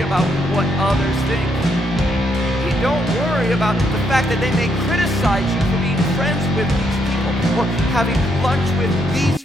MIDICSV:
0, 0, Header, 1, 4, 480
1, 0, Start_track
1, 0, Tempo, 724638
1, 594, Time_signature, 4, 2, 24, 8
1, 6207, End_track
2, 0, Start_track
2, 0, Title_t, "Distorted electric guitar"
2, 0, Program_c, 0, 30
2, 0, Note_on_c, 0, 42, 96
2, 0, Note_on_c, 0, 49, 101
2, 0, Note_on_c, 0, 54, 105
2, 583, Note_off_c, 0, 42, 0
2, 589, Note_off_c, 0, 49, 0
2, 589, Note_on_c, 0, 36, 84
2, 590, Note_off_c, 0, 54, 0
2, 596, Note_on_c, 0, 43, 97
2, 601, Note_on_c, 0, 48, 102
2, 1064, Note_off_c, 0, 36, 0
2, 1068, Note_off_c, 0, 43, 0
2, 1070, Note_off_c, 0, 48, 0
2, 1073, Note_on_c, 0, 46, 84
2, 1075, Note_on_c, 0, 53, 94
2, 1080, Note_on_c, 0, 58, 101
2, 1306, Note_off_c, 0, 46, 0
2, 1307, Note_off_c, 0, 53, 0
2, 1310, Note_off_c, 0, 58, 0
2, 1311, Note_on_c, 0, 48, 91
2, 1316, Note_on_c, 0, 55, 91
2, 1322, Note_on_c, 0, 60, 112
2, 1785, Note_off_c, 0, 48, 0
2, 1788, Note_off_c, 0, 55, 0
2, 1791, Note_off_c, 0, 60, 0
2, 1801, Note_on_c, 0, 46, 99
2, 1810, Note_on_c, 0, 53, 99
2, 1815, Note_on_c, 0, 58, 106
2, 2510, Note_off_c, 0, 46, 0
2, 2514, Note_off_c, 0, 53, 0
2, 2517, Note_off_c, 0, 58, 0
2, 2519, Note_on_c, 0, 36, 95
2, 2524, Note_on_c, 0, 43, 89
2, 2527, Note_on_c, 0, 48, 108
2, 3467, Note_off_c, 0, 36, 0
2, 3469, Note_off_c, 0, 43, 0
2, 3469, Note_on_c, 0, 46, 90
2, 3472, Note_on_c, 0, 53, 109
2, 3473, Note_off_c, 0, 48, 0
2, 3478, Note_on_c, 0, 58, 112
2, 3704, Note_off_c, 0, 46, 0
2, 3705, Note_off_c, 0, 53, 0
2, 3707, Note_on_c, 0, 42, 104
2, 3709, Note_off_c, 0, 58, 0
2, 3713, Note_on_c, 0, 49, 100
2, 3719, Note_on_c, 0, 54, 110
2, 4423, Note_off_c, 0, 42, 0
2, 4427, Note_off_c, 0, 49, 0
2, 4429, Note_off_c, 0, 54, 0
2, 4432, Note_on_c, 0, 36, 84
2, 4434, Note_on_c, 0, 43, 90
2, 4440, Note_on_c, 0, 48, 106
2, 4906, Note_off_c, 0, 36, 0
2, 4907, Note_off_c, 0, 43, 0
2, 4909, Note_on_c, 0, 46, 88
2, 4910, Note_off_c, 0, 48, 0
2, 4917, Note_on_c, 0, 53, 84
2, 4921, Note_on_c, 0, 58, 99
2, 5144, Note_off_c, 0, 46, 0
2, 5148, Note_off_c, 0, 53, 0
2, 5150, Note_on_c, 0, 48, 91
2, 5151, Note_off_c, 0, 58, 0
2, 5156, Note_on_c, 0, 55, 105
2, 5160, Note_on_c, 0, 60, 90
2, 5385, Note_off_c, 0, 48, 0
2, 5388, Note_off_c, 0, 55, 0
2, 5390, Note_off_c, 0, 60, 0
2, 5390, Note_on_c, 0, 42, 94
2, 5401, Note_on_c, 0, 49, 93
2, 5402, Note_on_c, 0, 54, 104
2, 6207, Note_off_c, 0, 42, 0
2, 6207, Note_off_c, 0, 49, 0
2, 6207, Note_off_c, 0, 54, 0
2, 6207, End_track
3, 0, Start_track
3, 0, Title_t, "Fingered electric bass"
3, 0, Program_c, 1, 33
3, 0, Note_on_c, 1, 30, 102
3, 569, Note_off_c, 1, 30, 0
3, 599, Note_on_c, 1, 24, 106
3, 1050, Note_off_c, 1, 24, 0
3, 1081, Note_on_c, 1, 34, 90
3, 1301, Note_off_c, 1, 34, 0
3, 1318, Note_on_c, 1, 36, 97
3, 1770, Note_off_c, 1, 36, 0
3, 1796, Note_on_c, 1, 34, 106
3, 2488, Note_off_c, 1, 34, 0
3, 2518, Note_on_c, 1, 24, 108
3, 3450, Note_off_c, 1, 24, 0
3, 3479, Note_on_c, 1, 34, 99
3, 3700, Note_off_c, 1, 34, 0
3, 3716, Note_on_c, 1, 30, 97
3, 4409, Note_off_c, 1, 30, 0
3, 4438, Note_on_c, 1, 24, 108
3, 4890, Note_off_c, 1, 24, 0
3, 4918, Note_on_c, 1, 34, 86
3, 5139, Note_off_c, 1, 34, 0
3, 5159, Note_on_c, 1, 36, 102
3, 5380, Note_off_c, 1, 36, 0
3, 5402, Note_on_c, 1, 30, 92
3, 6207, Note_off_c, 1, 30, 0
3, 6207, End_track
4, 0, Start_track
4, 0, Title_t, "Drums"
4, 113, Note_on_c, 9, 49, 82
4, 123, Note_on_c, 9, 38, 115
4, 179, Note_off_c, 9, 49, 0
4, 189, Note_off_c, 9, 38, 0
4, 359, Note_on_c, 9, 49, 65
4, 425, Note_off_c, 9, 49, 0
4, 596, Note_on_c, 9, 49, 84
4, 597, Note_on_c, 9, 36, 101
4, 662, Note_off_c, 9, 49, 0
4, 663, Note_off_c, 9, 36, 0
4, 837, Note_on_c, 9, 49, 62
4, 904, Note_off_c, 9, 49, 0
4, 1073, Note_on_c, 9, 49, 75
4, 1083, Note_on_c, 9, 38, 111
4, 1140, Note_off_c, 9, 49, 0
4, 1149, Note_off_c, 9, 38, 0
4, 1315, Note_on_c, 9, 49, 62
4, 1316, Note_on_c, 9, 36, 113
4, 1381, Note_off_c, 9, 49, 0
4, 1382, Note_off_c, 9, 36, 0
4, 1553, Note_on_c, 9, 49, 85
4, 1619, Note_off_c, 9, 49, 0
4, 1795, Note_on_c, 9, 36, 102
4, 1795, Note_on_c, 9, 49, 53
4, 1862, Note_off_c, 9, 36, 0
4, 1862, Note_off_c, 9, 49, 0
4, 2032, Note_on_c, 9, 49, 78
4, 2042, Note_on_c, 9, 38, 101
4, 2099, Note_off_c, 9, 49, 0
4, 2108, Note_off_c, 9, 38, 0
4, 2278, Note_on_c, 9, 49, 61
4, 2344, Note_off_c, 9, 49, 0
4, 2515, Note_on_c, 9, 36, 104
4, 2516, Note_on_c, 9, 49, 80
4, 2581, Note_off_c, 9, 36, 0
4, 2582, Note_off_c, 9, 49, 0
4, 2755, Note_on_c, 9, 49, 67
4, 2822, Note_off_c, 9, 49, 0
4, 2994, Note_on_c, 9, 49, 82
4, 3004, Note_on_c, 9, 38, 116
4, 3060, Note_off_c, 9, 49, 0
4, 3070, Note_off_c, 9, 38, 0
4, 3232, Note_on_c, 9, 49, 70
4, 3298, Note_off_c, 9, 49, 0
4, 3475, Note_on_c, 9, 36, 118
4, 3477, Note_on_c, 9, 49, 89
4, 3541, Note_off_c, 9, 36, 0
4, 3543, Note_off_c, 9, 49, 0
4, 3716, Note_on_c, 9, 36, 108
4, 3719, Note_on_c, 9, 49, 60
4, 3782, Note_off_c, 9, 36, 0
4, 3785, Note_off_c, 9, 49, 0
4, 3957, Note_on_c, 9, 49, 87
4, 3967, Note_on_c, 9, 38, 115
4, 4023, Note_off_c, 9, 49, 0
4, 4033, Note_off_c, 9, 38, 0
4, 4196, Note_on_c, 9, 49, 64
4, 4262, Note_off_c, 9, 49, 0
4, 4436, Note_on_c, 9, 36, 110
4, 4439, Note_on_c, 9, 49, 89
4, 4502, Note_off_c, 9, 36, 0
4, 4505, Note_off_c, 9, 49, 0
4, 4679, Note_on_c, 9, 49, 65
4, 4745, Note_off_c, 9, 49, 0
4, 4917, Note_on_c, 9, 49, 81
4, 4927, Note_on_c, 9, 38, 105
4, 4983, Note_off_c, 9, 49, 0
4, 4993, Note_off_c, 9, 38, 0
4, 5156, Note_on_c, 9, 49, 64
4, 5157, Note_on_c, 9, 36, 118
4, 5223, Note_off_c, 9, 36, 0
4, 5223, Note_off_c, 9, 49, 0
4, 5398, Note_on_c, 9, 36, 116
4, 5398, Note_on_c, 9, 49, 87
4, 5464, Note_off_c, 9, 36, 0
4, 5464, Note_off_c, 9, 49, 0
4, 5641, Note_on_c, 9, 49, 57
4, 5707, Note_off_c, 9, 49, 0
4, 5893, Note_on_c, 9, 38, 61
4, 5959, Note_off_c, 9, 38, 0
4, 6011, Note_on_c, 9, 38, 68
4, 6078, Note_off_c, 9, 38, 0
4, 6120, Note_on_c, 9, 45, 103
4, 6186, Note_off_c, 9, 45, 0
4, 6207, End_track
0, 0, End_of_file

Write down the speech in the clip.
about what others think. You don't worry about the fact that they may criticize you for being friends with these people, or having lunch with these